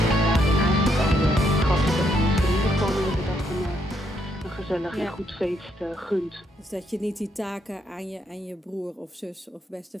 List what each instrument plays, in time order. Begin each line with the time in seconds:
Already playing: distorted electric guitar A2 E3, overdriven electric guitar E3 A3 C#4 A4, clean electric guitar C#4 A4
0.09 fingered electric bass A1, distorted electric guitar E3 A3, clean electric guitar A3, lead electric guitar C#5
0.33 fingered electric bass G1, distorted electric guitar G2 D3 G3, overdriven electric guitar G3 A3 D4 G4, kick, open hi-hat
0.38 lead electric guitar D5
0.59 fingered electric bass D2, overdriven electric guitar A3 D4 G4
0.83 fingered electric bass G1, distorted electric guitar G2 D3, overdriven electric guitar G3 A3 D4 G4, lead electric guitar E5, snare, open hi-hat
0.88 distorted electric guitar G3
1.09 fingered electric bass D2, overdriven electric guitar A3 D4 G4, kick
1.24 kick
1.35 fingered electric bass G1, distorted electric guitar G2 D3 G3, clean electric guitar A3, lead electric guitar D5, kick, open hi-hat
1.60 fingered electric bass G1, distorted electric guitar D3 G3, overdriven electric guitar A3 D4 G4, lead electric guitar C#5, kick
1.75 snare
1.85 fingered electric bass E2, distorted electric guitar G2 D3 G3, overdriven electric guitar G3 A3 D4 G4, lead electric guitar B4, snare, open hi-hat
2.11 fingered electric bass G1, distorted electric guitar D3 G3, clean electric guitar A3
2.15 lead electric guitar A4
2.37 fingered electric bass G1, distorted electric guitar G2 D3 G3, overdriven electric guitar G3 A3 D4 G4, lead electric guitar C#5, kick, open hi-hat
2.62 fingered electric bass G1, overdriven electric guitar A3 D4 G4
2.66 lead electric guitar D5
2.76 snare
2.87 fingered electric bass G1, distorted electric guitar G2 D3 G3, overdriven electric guitar G3 A3 D4 G4, snare, open hi-hat
3.12 fingered electric bass G1, overdriven electric guitar A3 D4 G4, kick
3.27 kick
3.38 fingered electric bass G1, distorted electric guitar G2 D3 G3, clean electric guitar A3, kick, open hi-hat
3.63 fingered electric bass G1, distorted electric guitar D3 G3, overdriven electric guitar A3 D4 G4, kick
3.89 fingered electric bass G1, distorted electric guitar G2 D3 G3, overdriven electric guitar G3 A3 D4 G4, snare, open hi-hat
4.15 fingered electric bass G1, distorted electric guitar D3 G3, clean electric guitar A3, lead electric guitar B4
4.40 fingered electric bass A1, distorted electric guitar A2 E3 A3, overdriven electric guitar A2 E3 A3 C#4 E4, kick, open hi-hat
4.45 lead electric guitar C#5
4.66 fingered electric bass E2, overdriven electric guitar A3 C#4 E4, clean electric guitar A4
4.91 fingered electric bass A1, distorted electric guitar A2 E3 A3, overdriven electric guitar A2 E3 A3 C#4 E4, lead electric guitar E5, open hi-hat
5.17 overdriven electric guitar A3 C#4 E4, kick
5.31 kick
5.43 fingered electric bass A1, distorted electric guitar A2 E3 A3, clean electric guitar A3, lead electric guitar C#5, kick, open hi-hat
5.67 fingered electric bass A1, distorted electric guitar E3 A3, overdriven electric guitar A3 C#4 E4, kick
5.93 fingered electric bass G2, distorted electric guitar A2 E3 A3, overdriven electric guitar E3 A3 C#4 E4, open hi-hat
6.19 fingered electric bass A1, distorted electric guitar E3 A3, clean electric guitar A3
6.43 fingered electric bass E1, overdriven electric guitar E2 B2 E3 G#3 B3 E4, distorted electric guitar E2 B2 E3, clean electric guitar F#3, kick, open hi-hat
6.48 lead electric guitar G#4
6.68 fingered electric bass E1, overdriven electric guitar E3 G#3 B3 E4, clean electric guitar G#4
6.94 fingered electric bass E1, overdriven electric guitar E2 B2 E3 G#3 B3 E4, distorted electric guitar E2 B2 E3, open hi-hat
7.19 fingered electric bass E1, overdriven electric guitar E3 G#3 B3 E4, kick
7.34 kick
7.45 fingered electric bass E1, distorted electric guitar E2 B2 E3, clean electric guitar B3, kick, open hi-hat
7.69 fingered electric bass E1, distorted electric guitar B2 E3, overdriven electric guitar E3 G#3 B3 E4, kick
7.95 fingered electric bass E1, distorted electric guitar E2 B2 E3, overdriven electric guitar E3 G#3 B3 E4, clean electric guitar F#3, open hi-hat
8.21 fingered electric bass E1, distorted electric guitar B2 E3, clean electric guitar B3